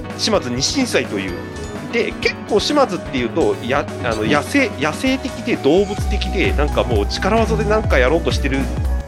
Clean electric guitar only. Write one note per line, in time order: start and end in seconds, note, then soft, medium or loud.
0.04 0.37 F#3 medium
0.04 0.37 B3 medium
0.04 0.37 D#4 medium
0.04 0.37 F#4 medium
0.39 0.56 F#3 medium
0.39 0.56 B3 medium
0.39 0.56 D#4 medium
0.39 0.56 F#4 loud
0.74 0.85 F#3 medium
0.74 0.85 B3 medium
0.74 0.85 D#4 medium
0.74 0.85 F#4 medium
1.21 1.53 F#3 medium
1.21 1.53 B3 medium
1.21 1.53 D#4 medium
1.21 1.54 F#4 medium
1.55 1.66 F#3 medium
1.55 1.66 B3 medium
1.55 1.66 D#4 medium
1.55 1.67 F#4 medium
1.90 2.23 F#3 medium
1.90 2.23 B3 medium
1.90 2.23 D#4 medium
1.90 2.23 F#4 medium
2.25 2.42 F#3 medium
2.25 2.42 G#3 medium
2.25 2.42 C#4 medium
2.25 2.42 F#4 medium
2.60 2.71 F#3 medium
2.60 2.71 G#3 medium
2.60 2.71 C#4 medium
2.60 2.71 F#4 medium
3.06 3.17 F#3 medium
3.06 3.17 G#3 medium
3.06 3.17 C#4 medium
3.06 3.17 F#4 medium
3.18 3.35 F#3 medium
3.18 3.35 G#3 medium
3.18 3.35 C#4 medium
3.18 3.35 F#4 medium
3.53 3.64 F#3 medium
3.53 3.64 G#3 medium
3.53 3.64 C#4 medium
3.53 3.64 F#4 medium
4.00 4.10 F#3 medium
4.00 4.10 G#3 medium
4.00 4.10 C#4 medium
4.00 4.10 F#4 medium
4.11 4.28 F#3 medium
4.11 4.28 G#3 medium
4.11 4.28 C#4 medium
4.11 4.28 F#4 loud
4.46 4.56 F#3 medium
4.46 4.56 G#3 medium
4.46 4.57 C#4 medium
4.46 4.57 F#4 loud
4.58 4.74 F#3 medium
4.58 4.75 G#3 medium
4.58 4.75 C#4 medium
4.58 4.75 F#4 loud
4.93 5.03 F#3 medium
4.93 5.03 G#3 medium
4.93 5.03 C#4 medium
4.93 5.03 F#4 loud
5.04 5.21 F#3 medium
5.04 5.21 G#3 medium
5.04 5.21 C#4 medium
5.04 5.21 F#4 loud
5.27 5.44 F#3 loud
5.27 5.44 G#3 medium
5.27 5.44 C#4 loud
5.27 5.45 F#4 loud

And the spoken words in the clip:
島津日清祭という。で結構島津っていうとやあの野生野生的で動物的でなんかもう力技で何かやろうとしてる